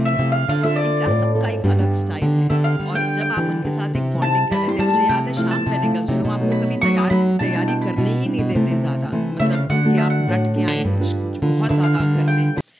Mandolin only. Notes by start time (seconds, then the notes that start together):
0.05 E5
0.32 F5
0.49 F5
0.63 E5
0.76 D5
2.50 E5
2.64 F5
2.95 G5
3.21 G5
4.22 A5
4.52 B5
4.69 C6
4.80 A5
5.09 G5
5.37 F5
5.51 A5
6.52 B5
6.81 C#6
6.98 D#6
7.10 B5
7.39 A5
7.68 G5
7.82 B5
9.39 E5
9.53 F5
9.70 F#5
9.98 E5
10.10 F#5
11.69 E5
11.83 F5
12.28 G5